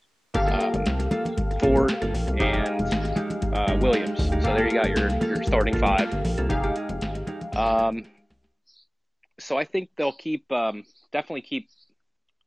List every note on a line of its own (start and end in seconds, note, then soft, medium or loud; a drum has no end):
0.34 0.56 G1 loud
0.34 2.35 A#3 medium
0.34 2.36 G4 medium
0.34 2.36 A4 medium
0.34 2.36 F5 medium
0.34 muted clean electric guitar stroke soft
0.34 kick loud
0.34 closed hi-hat medium
0.34 muted conga soft
0.48 0.59 A#3 medium
0.48 0.60 F4 medium
0.48 0.61 A4 medium
0.48 closed hi-hat soft
0.48 muted conga soft
0.60 0.76 A#3 medium
0.60 0.74 F4 medium
0.60 0.73 A#4 medium
0.60 closed hi-hat medium
0.74 0.84 G1 medium
0.74 muted clean electric guitar stroke soft
0.74 closed hi-hat soft
0.74 high conga medium
0.86 1.08 C2 loud
0.86 snare loud
0.86 closed hi-hat medium
0.86 muted conga soft
0.99 muted clean electric guitar stroke medium
0.99 closed hi-hat medium
0.99 muted conga soft
1.11 1.31 A#3 medium
1.11 1.25 F4 medium
1.11 1.24 A4 medium
1.11 closed hi-hat medium
1.11 high conga medium
1.11 low conga medium
1.25 muted clean electric guitar stroke soft
1.25 closed hi-hat soft
1.25 low conga medium
1.37 muted clean electric guitar stroke soft
1.37 kick loud
1.37 closed hi-hat medium
1.37 muted conga soft
1.37 high conga medium
1.51 muted clean electric guitar stroke soft
1.51 closed hi-hat soft
1.62 1.85 A#1 medium
1.62 1.82 A#3 medium
1.62 1.77 F4 medium
1.62 1.75 A4 medium
1.62 kick medium
1.62 closed hi-hat medium
1.76 muted clean electric guitar stroke soft
1.76 closed hi-hat soft
1.76 high conga medium
1.88 muted clean electric guitar stroke soft
1.88 snare loud
1.88 closed hi-hat medium
2.02 2.12 G1 medium
2.02 2.13 A#3 medium
2.02 2.13 F4 medium
2.02 2.14 A4 medium
2.02 closed hi-hat medium
2.02 muted conga soft
2.14 2.25 A#1 medium
2.14 muted clean electric guitar stroke soft
2.14 open hi-hat medium
2.14 low conga medium
2.27 2.38 C2 loud
2.27 muted clean electric guitar stroke medium
2.27 closed hi-hat soft
2.39 2.61 F1 loud
2.39 4.41 D#4 medium
2.39 4.41 G4 medium
2.39 4.41 G#4 medium
2.39 4.42 F5 medium
2.39 muted clean electric guitar stroke soft
2.39 kick loud
2.39 closed hi-hat medium
2.53 2.64 G#3 medium
2.53 2.65 D#4 medium
2.53 2.66 G4 medium
2.53 closed hi-hat soft
2.53 muted conga soft
2.65 2.81 G#3 medium
2.65 2.78 D#4 medium
2.65 2.78 G#4 medium
2.65 closed hi-hat medium
2.78 2.89 F1 medium
2.78 muted clean electric guitar stroke soft
2.78 closed hi-hat medium
2.78 high conga medium
2.91 3.13 G#1 loud
2.91 snare loud
2.91 closed hi-hat medium
3.04 muted clean electric guitar stroke soft
3.04 closed hi-hat medium
3.16 3.36 G#3 medium
3.16 3.30 D#4 medium
3.16 3.28 G4 medium
3.16 closed hi-hat medium
3.16 high conga medium
3.16 low conga medium
3.30 muted clean electric guitar stroke soft
3.30 closed hi-hat soft
3.30 low conga medium
3.42 muted clean electric guitar stroke soft
3.42 kick loud
3.42 closed hi-hat medium
3.42 high conga medium
3.55 muted clean electric guitar stroke medium
3.55 closed hi-hat medium
3.55 muted conga soft
3.67 3.90 G1 medium
3.67 3.87 G#3 medium
3.67 3.81 D#4 medium
3.67 3.80 G4 medium
3.67 kick medium
3.67 closed hi-hat medium
3.81 muted clean electric guitar stroke soft
3.81 closed hi-hat soft
3.81 high conga medium
3.93 4.12 G#3 medium
3.93 4.07 D#4 medium
3.93 4.05 G4 medium
3.93 snare loud
3.93 closed hi-hat loud
4.07 muted clean electric guitar stroke soft
4.07 closed hi-hat soft
4.07 muted conga soft
4.19 4.46 D2 medium
4.19 muted clean electric guitar stroke soft
4.19 kick medium
4.19 open hi-hat medium
4.19 low conga medium
4.32 4.44 G#3 medium
4.32 4.44 D#4 medium
4.32 4.45 G4 medium
4.32 closed hi-hat medium
4.44 4.67 G1 loud
4.44 6.46 A#3 medium
4.44 6.46 G4 medium
4.44 6.46 A4 medium
4.44 6.47 F5 medium
4.44 muted clean electric guitar stroke soft
4.44 kick loud
4.44 closed hi-hat medium
4.44 muted conga soft
4.58 4.69 A#3 medium
4.58 4.70 F4 medium
4.58 4.71 A4 medium
4.58 closed hi-hat medium
4.58 muted conga soft
4.70 4.86 A#3 medium
4.70 4.84 F4 medium
4.70 4.83 A#4 medium
4.70 closed hi-hat medium
4.84 4.94 G1 medium
4.84 muted clean electric guitar stroke soft
4.84 closed hi-hat soft
4.84 high conga medium
4.96 5.18 C2 loud
4.96 snare loud
4.96 closed hi-hat medium
4.96 muted conga soft
5.09 muted clean electric guitar stroke soft
5.09 closed hi-hat medium
5.09 muted conga soft
5.21 5.41 A#3 medium
5.21 5.35 F4 medium
5.21 5.34 A4 medium
5.21 closed hi-hat medium
5.21 high conga medium
5.21 low conga medium
5.35 muted clean electric guitar stroke soft
5.35 closed hi-hat soft
5.35 low conga medium
5.47 muted clean electric guitar stroke soft
5.47 kick loud
5.47 closed hi-hat medium
5.47 muted conga soft
5.47 high conga medium
5.61 muted clean electric guitar stroke soft
5.61 closed hi-hat medium
5.61 muted conga soft
5.73 5.95 A#1 medium
5.73 5.92 A#3 medium
5.73 5.86 F4 medium
5.73 5.85 A4 medium
5.73 kick medium
5.73 closed hi-hat medium
5.86 muted clean electric guitar stroke soft
5.86 closed hi-hat soft
5.86 high conga medium
5.98 6.18 A#3 medium
5.98 6.12 F4 medium
5.98 6.11 A4 medium
5.98 snare loud
5.98 closed hi-hat medium
5.98 muted conga soft
6.12 6.23 G1 medium
6.12 muted clean electric guitar stroke medium
6.12 closed hi-hat medium
6.24 6.36 A#1 medium
6.24 muted clean electric guitar stroke soft
6.24 open hi-hat medium
6.24 low conga medium
6.38 6.48 C2 medium
6.38 6.49 A#3 soft
6.38 6.50 F4 medium
6.38 6.51 A4 medium
6.38 closed hi-hat soft
6.49 6.72 F1 loud
6.49 8.51 D#4 medium
6.49 8.51 G4 medium
6.49 8.51 G#4 medium
6.49 8.51 F5 medium
6.49 muted clean electric guitar stroke soft
6.49 kick loud
6.49 closed hi-hat medium
6.49 muted conga soft
6.63 6.75 G#3 medium
6.63 6.75 D#4 medium
6.63 6.77 G4 medium
6.63 closed hi-hat soft
6.76 6.91 G#3 medium
6.76 6.89 D#4 medium
6.76 6.89 G#4 medium
6.76 closed hi-hat medium
6.89 6.99 F1 medium
6.89 muted clean electric guitar stroke soft
6.89 closed hi-hat soft
6.89 high conga medium
7.01 7.23 G#1 loud
7.01 snare loud
7.01 closed hi-hat medium
7.01 muted conga soft
7.15 muted clean electric guitar stroke soft
7.15 closed hi-hat medium
7.15 muted conga soft
7.27 7.46 G#3 medium
7.27 7.41 D#4 medium
7.27 7.39 G4 medium
7.27 closed hi-hat medium
7.27 high conga medium
7.27 low conga medium
7.41 muted clean electric guitar stroke soft
7.41 closed hi-hat soft
7.41 low conga medium
7.53 muted clean electric guitar stroke soft
7.53 kick loud
7.53 snare medium
7.53 closed hi-hat medium
7.53 muted conga soft
7.53 high conga medium
7.66 muted clean electric guitar stroke soft
7.66 snare medium
7.66 closed hi-hat soft
7.78 8.00 G1 loud
7.78 7.97 G#3 medium
7.78 7.92 D#4 medium
7.78 7.91 G4 medium
7.78 closed hi-hat medium
7.92 muted clean electric guitar stroke soft
7.92 closed hi-hat soft
7.92 high conga medium
8.03 8.23 G#3 medium
8.03 8.17 D#4 medium
8.03 8.16 G4 medium
8.03 snare medium
8.03 closed hi-hat medium
8.03 muted conga soft
8.17 muted clean electric guitar stroke soft
8.17 closed hi-hat medium
8.17 high conga medium
8.29 8.51 C2 medium
8.29 muted clean electric guitar stroke soft
8.29 snare medium
8.29 open hi-hat medium
8.29 low conga medium
8.43 8.58 G#3 soft
8.43 8.57 D#4 medium
8.43 8.57 G4 medium
8.43 snare medium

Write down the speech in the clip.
um, Ford, and uh, Williams. So there you got your your starting five. Um, so I think they'll keep um, definitely keep